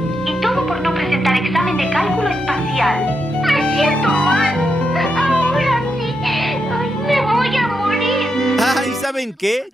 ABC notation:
X:1
M:3/4
L:1/16
Q:1/4=120
K:Bphr
V:1 name="Violin"
c4 B6 z2 | [K:G] d2 e2 f2 g2 a2 f2 | e2 f2 g2 a2 b2 g2 | B2 c2 d2 e d c2 B2 |
A8 z4 | d12 |]
V:2 name="Violin"
z4 F4 F4 | [K:G] z4 F4 A4 | z4 A4 G4 | z4 G4 A4 |
z4 A4 A4 | B12 |]
V:3 name="Cello" clef=bass
z4 ^D,2 E,2 F,2 G,2 | [K:G] z4 F,4 E,4 | z4 D,4 D,4 | z4 E,4 E,4 |
z4 F,2 G,2 A,2 B,2 | z2 D4 C2 B,4 |]
V:4 name="Grand piano" clef=bass
B,,, F,, F,2 B,,, F,, F, ^D B,,, F,, F, D | [K:G] B,,, F,, F, D B,,, F,, F, D C,, C, A, E | D,, A,, A, D D,, A,, A, D G,, D, B, D | E,, B,, B, E E,, B,, B, E C,, C, A, E |
D,, A,, A, F D,, A,, A, F D,, A,, A, F | G,,2 [B,DG]4 [B,DG]4 [B,DG]2 |]